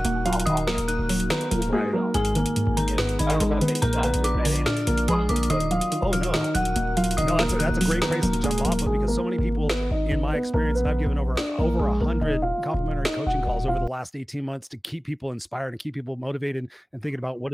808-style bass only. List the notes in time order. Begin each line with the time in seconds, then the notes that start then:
0.04 D#1
0.46 D#1
0.78 D#1
0.99 D#1
1.51 D#1
2.14 G#1
2.67 G#1
3.19 G#1
3.40 G#1
3.82 A#1
4.14 A#1
4.34 A#1
4.87 A#1
5.08 A#1
5.29 A#1
5.50 D#1
6.02 D#1
6.55 D#1
6.76 D#1
7.18 D#1
7.49 D#1
7.70 D#1
8.23 D#1
8.44 D#1
8.65 D#1
8.86 G#1
9.38 G#1
9.91 G#1
10.12 G#1
10.54 A#1
10.85 A#1
11.06 A#1
11.58 A#1
11.79 A#1
12.00 A#1
12.21 D#1
12.74 D#1
13.26 D#1
13.47 D#1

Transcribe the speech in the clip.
I'll, I'll handle it. You know, we'll figure Right. it out. And I don't know if that makes sense or if that answered your question, but Oh no. No, that's a, that's a great place to jump off of because so many people, in my experience, and I've given over over a hundred complimentary coaching calls over the last eighteen months to keep people inspired and keep people motivated and thinking about what